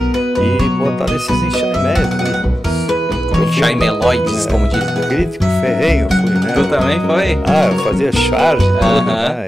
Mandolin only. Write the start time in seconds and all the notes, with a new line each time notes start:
Already playing: A#4
0.14 B4
0.35 B4
0.59 C#5
1.07 D#5
1.28 B4
1.54 D#5
1.74 E5
1.95 F#5
2.04 F#5
2.11 F#5
2.19 F#5
2.25 F#5
2.34 F#5
2.64 A#4
2.89 B4
3.12 B4
3.34 C#5
3.81 D#5
4.02 B4
4.27 D#5
4.49 E5
4.74 F#5
4.81 F#5
4.88 F#5
4.96 F#5
5.02 F#5
5.10 F#5
5.42 E5
6.11 F#5
6.19 F#5
6.27 F#5
6.36 F#5
6.42 F#5
6.49 F#5
6.56 F#5
6.64 F#5
6.81 D#5
7.47 C#5
7.56 C#5
7.63 C#5
7.71 C#5
7.78 C#5
7.83 C#5
8.16 A#4
8.39 B4
8.60 B4
8.82 C#5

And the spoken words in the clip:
E botaram esses enxaimés aí. Né? Os, como enxaimeloides, é, como dizem. Crítico ferrenho fui, né? Tu eu, também foi? Ah, eu fazia charge uhum. toda, né?